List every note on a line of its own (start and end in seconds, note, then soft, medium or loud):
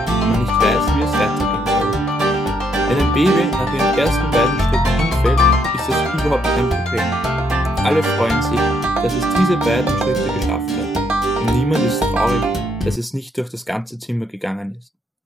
0.00 0.32 C3 loud
0.00 0.19 A3 medium
0.00 0.32 F4 medium
0.06 0.30 A1 medium
0.06 0.32 F3 medium
0.06 0.33 A3 medium
0.06 0.33 C4 medium
0.06 0.34 F4 loud
0.06 0.34 G4 medium
0.06 0.21 A5 medium
0.21 0.34 A3 medium
0.21 0.34 C6 medium
0.34 0.77 G1 medium
0.34 0.85 G2 medium
0.34 0.60 G3 medium
0.48 0.75 D4 medium
0.48 0.85 D5 medium
0.60 0.86 G3 medium
0.60 0.87 G3 medium
0.60 0.70 A#3 medium
0.60 0.86 A#3 medium
0.60 0.87 D4 loud
0.60 0.70 G4 medium
0.60 0.87 G4 medium
0.60 0.70 D5 medium
0.60 0.71 G5 loud
0.75 1.01 D4 medium
0.87 1.30 D2 medium
0.87 1.38 D3 medium
0.87 1.28 G3 medium
0.87 1.01 A#4 medium
1.01 1.40 D4 medium
1.01 1.38 C5 medium
1.13 1.39 G3 medium
1.13 1.23 A#3 medium
1.13 1.39 A#3 medium
1.13 1.40 D4 medium
1.13 1.23 G4 medium
1.13 1.81 G4 medium
1.13 1.40 G4 medium
1.13 1.23 D5 medium
1.13 1.24 G5 medium
1.28 1.93 G3 medium
1.40 1.83 G1 medium
1.40 1.91 G2 medium
1.40 1.54 D4 medium
1.40 1.54 D5 medium
1.54 1.67 D4 medium
1.66 1.80 G3 medium
1.66 1.76 A#3 medium
1.66 1.81 A#3 medium
1.66 2.07 D4 medium
1.66 1.81 D4 medium
1.66 1.76 G4 medium
1.66 1.78 G4 medium
1.66 1.77 D5 medium
1.66 1.77 G5 medium
1.80 1.94 D4 soft
1.80 1.92 G4 medium
1.80 2.20 G4 medium
1.93 2.36 D2 medium
1.93 2.44 D3 medium
1.93 2.34 G3 medium
2.07 2.46 D4 medium
2.07 2.44 D5 medium
2.19 2.45 G3 medium
2.19 2.29 A#3 medium
2.19 2.45 A#3 medium
2.19 2.46 D4 medium
2.19 2.30 G4 medium
2.19 3.26 G4 medium
2.19 2.46 G4 medium
2.19 2.30 D5 medium
2.19 2.30 G5 medium
2.34 2.59 G3 medium
2.46 2.89 G1 medium
2.46 2.97 G2 medium
2.46 2.72 D4 medium
2.46 2.60 A#4 medium
2.60 2.86 G3 medium
2.60 2.97 C5 medium
2.73 2.98 G3 medium
2.73 2.83 A#3 medium
2.73 2.99 A#3 loud
2.73 2.99 D4 medium
2.73 2.83 G4 medium
2.73 3.00 G4 medium
2.73 2.83 D5 medium
2.73 2.83 G5 loud
2.88 3.24 G3 medium
2.99 3.42 D2 medium
2.99 3.50 D3 loud
2.99 3.13 D4 medium
2.99 3.13 D5 medium
3.14 3.50 D4 medium
3.26 3.39 G3 medium
3.26 3.36 A#3 medium
3.26 3.40 A#3 medium
3.26 3.40 D4 medium
3.26 3.64 G4 medium
3.26 3.36 G4 medium
3.26 3.38 G4 medium
3.26 3.36 D5 medium
3.26 3.36 G5 medium
3.40 3.52 G3 medium
3.40 3.53 D4 soft
3.40 3.52 G4 medium
3.52 3.95 G1 medium
3.52 4.03 G2 medium
3.52 3.91 G3 medium
3.52 3.66 A#5 loud
3.67 3.78 D4 medium
3.67 3.79 A5 medium
3.79 4.04 G3 medium
3.79 3.89 A#3 medium
3.79 4.05 A#3 medium
3.79 4.05 D4 medium
3.79 3.89 G4 medium
3.79 4.06 G4 medium
3.79 3.89 D5 medium
3.79 3.93 G5 medium
3.79 3.89 G5 medium
3.93 4.19 G3 medium
3.93 4.05 F5 medium
4.05 4.29 A1 medium
4.05 4.57 D3 medium
4.05 4.32 D4 medium
4.05 4.19 G5 loud
4.20 4.45 G3 medium
4.20 4.32 A#4 medium
4.32 4.55 G1 medium
4.32 4.58 G3 medium
4.32 4.42 A#3 medium
4.32 4.58 A#3 medium
4.32 4.59 D4 medium
4.32 4.58 D4 medium
4.32 4.42 G4 medium
4.32 4.59 G4 loud
4.32 4.46 D5 medium
4.32 4.42 D5 medium
4.32 4.42 G5 medium
4.46 4.59 G3 medium
4.46 4.58 G5 medium
4.59 5.01 F1 medium
4.59 5.10 F2 medium
4.59 4.85 A3 medium
4.59 4.73 A5 medium
4.73 5.10 F4 medium
4.73 4.85 A#5 loud
4.85 5.11 F3 medium
4.85 5.11 A3 medium
4.85 4.95 C4 medium
4.85 5.12 C4 loud
4.85 4.95 F4 medium
4.85 5.12 F4 medium
4.85 4.95 C5 loud
4.85 4.95 A5 loud
4.85 4.99 C6 loud
4.99 5.36 C4 medium
4.99 5.11 C#6 loud
5.11 5.54 C2 medium
5.11 5.63 C3 medium
5.11 5.50 A3 medium
5.11 5.25 C6 medium
5.26 5.63 F4 medium
5.26 5.37 D#6 loud
5.37 5.52 F3 medium
5.37 5.52 A3 medium
5.37 5.48 C4 medium
5.37 5.53 C4 medium
5.37 5.48 F4 medium
5.37 5.51 F4 medium
5.37 5.65 G4 medium
5.37 5.48 C5 medium
5.37 5.48 A5 medium
5.37 5.52 D6 loud
5.52 5.65 A3 medium
5.52 5.65 C4 medium
5.52 5.64 F4 medium
5.52 5.64 C6 medium
5.64 6.07 D#2 medium
5.64 5.89 D#3 medium
5.64 6.03 G3 medium
5.64 5.77 A#5 medium
5.78 5.91 D#4 medium
5.78 5.90 A5 medium
5.90 6.04 D#3 medium
5.90 6.05 A#3 medium
5.90 6.01 A#3 medium
5.90 6.17 D#4 medium
5.90 6.05 D#4 medium
5.90 6.01 G4 medium
5.90 6.04 G4 loud
5.90 6.01 D#5 medium
5.90 6.05 G5 medium
5.90 6.02 G5 medium
6.05 6.31 G3 medium
6.05 6.19 D#4 soft
6.05 6.18 G4 medium
6.05 6.18 F5 medium
6.18 6.60 A#1 medium
6.18 6.69 A#2 loud
6.18 6.43 D#4 medium
6.18 6.43 G5 medium
6.32 6.57 G3 medium
6.44 6.58 D#3 medium
6.44 6.54 A#3 medium
6.44 6.58 A#3 medium
6.44 6.71 D#4 medium
6.44 6.59 D#4 medium
6.44 6.54 G4 medium
6.44 6.56 G4 medium
6.44 6.54 D#5 medium
6.44 6.54 G5 medium
6.58 6.71 G3 medium
6.58 6.72 D#4 soft
6.58 6.70 G4 medium
6.71 7.13 F2 loud
6.71 7.22 F2 medium
6.71 6.97 F4 medium
6.71 6.85 G5 medium
6.86 7.22 F5 loud
6.97 7.23 F3 medium
6.97 7.23 A3 medium
6.97 7.07 C4 medium
6.97 7.24 C4 medium
6.97 7.07 F4 medium
6.97 7.36 F4 medium
6.97 7.24 F4 medium
6.97 7.07 C5 medium
6.97 7.08 A5 medium
7.12 7.48 G4 medium
7.23 7.66 C2 medium
7.23 7.75 C3 loud
7.23 7.62 A3 medium
7.23 7.38 F5 medium
7.38 7.75 F4 medium
7.50 7.76 F2 medium
7.50 7.60 C4 medium
7.50 7.60 F4 medium
7.50 7.77 G4 medium
7.50 7.61 C5 medium
7.50 7.61 A5 medium
7.65 7.78 A3 medium
7.77 8.28 G2 loud
7.77 8.20 G2 medium
7.77 8.03 D4 medium
7.77 7.90 G5 loud
7.91 8.17 G3 medium
7.91 8.27 F5 medium
8.02 8.28 G3 medium
8.02 8.29 A#3 medium
8.02 8.13 A#3 medium
8.02 8.30 D4 medium
8.02 8.29 D4 medium
8.02 8.13 G4 medium
8.02 8.29 G4 loud
8.02 8.13 D5 loud
8.02 8.14 G5 medium
8.18 8.54 G3 medium
8.30 8.72 D2 medium
8.30 8.81 D3 loud
8.30 8.44 D4 medium
8.30 8.38 F5 loud
8.45 8.81 D4 medium
8.56 8.82 G3 medium
8.56 8.66 A#3 medium
8.56 8.82 A#3 medium
8.56 8.82 D4 medium
8.56 8.83 G4 medium
8.56 8.66 G4 medium
8.56 8.83 G4 medium
8.56 8.67 D5 medium
8.56 8.67 G5 medium
8.71 8.83 G3 medium
8.82 9.26 G1 medium
8.82 9.33 G2 medium
8.82 8.97 G4 medium
8.96 9.24 F4 medium
9.09 9.35 G3 medium
9.09 9.35 A#3 medium
9.09 9.35 D4 medium
9.09 9.36 G4 loud
9.22 9.34 G4 medium
9.35 9.78 D2 medium
9.35 9.87 D3 loud
9.35 9.63 G4 medium
9.61 9.88 G3 medium
9.61 9.88 A#3 medium
9.61 9.89 D4 medium
9.61 9.89 G4 medium
9.61 9.87 A#4 medium
9.87 10.31 G1 loud
9.87 10.40 G2 loud
9.87 10.01 D5 loud
10.01 10.27 C5 loud
10.15 10.41 G3 medium
10.15 10.41 A#3 medium
10.15 10.41 D4 medium
10.15 10.42 G4 loud
10.29 10.54 A#4 medium
10.42 10.84 D2 medium
10.42 10.93 D3 loud
10.68 10.82 G3 medium
10.68 10.82 A#3 medium
10.68 10.83 D4 medium
10.68 10.80 G4 medium
10.81 10.95 D4 medium
10.81 10.94 G4 medium
10.95 11.38 G1 medium
10.95 11.46 G2 loud
10.95 11.10 A#4 loud
11.10 11.37 G4 medium
11.22 11.47 G3 medium
11.22 11.48 A#3 medium
11.22 11.48 D4 medium
11.22 11.48 G4 loud
11.36 11.47 A#4 medium
11.48 11.91 D2 medium
11.48 11.99 D3 loud
11.48 11.75 A#4 loud
11.74 11.88 G3 medium
11.74 11.88 A#3 loud
11.74 11.89 D4 medium
11.74 11.87 G4 loud
11.74 12.01 C5 loud
11.89 12.02 D4 medium
11.89 12.01 G4 medium
12.01 12.44 G1 medium
12.01 12.52 G2 medium
12.01 12.16 A#4 loud
12.16 12.43 G4 medium
12.27 12.41 G3 medium
12.27 12.42 A#3 loud
12.27 12.42 D4 medium
12.27 12.41 G4 loud
12.42 12.55 D4 soft
12.42 12.67 F4 medium
12.42 12.54 G4 soft
12.55 12.77 A1 medium
12.55 12.80 A2 loud
12.81 12.96 G1 loud
12.81 12.96 G2 medium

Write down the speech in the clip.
wo man nicht weiß, wie es weitergehen soll. Wenn ein Baby nach ihren ersten beiden Schritten hinfällt, ist das überhaupt kein Problem. Alle freuen sich, dass es diese beiden Schritte geschafft hat, und niemand ist traurig, dass es nicht durch das ganze Zimmer gegangen ist.